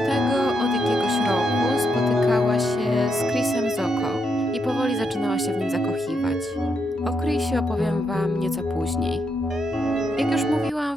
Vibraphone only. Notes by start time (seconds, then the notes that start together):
0.11 B3
0.34 F#4
0.56 B3
0.80 G#4
1.03 B3
1.25 G#4
1.47 B3
1.70 G#4
1.94 B3
2.17 F#4
2.40 B3
2.64 F#4
2.86 B3
3.09 G#4
3.31 C#4
3.54 G#4
3.77 C#4
4.00 A4
4.24 C#4
4.47 G#4
4.69 C#4
4.92 A4
5.16 C#4
5.39 G#4
5.62 C#4
5.84 G#4
6.07 C#4
6.30 A4
6.53 D4
6.76 G#4
6.98 B3
7.22 G#4
7.44 B3
7.67 G#4
7.90 B3
8.13 G#4
8.36 B3
8.59 G#4
8.81 B3
9.05 G#4
9.28 B3
9.50 G#4
9.73 C#4
9.96 G#4
10.18 C#4
10.41 A4
10.64 C#4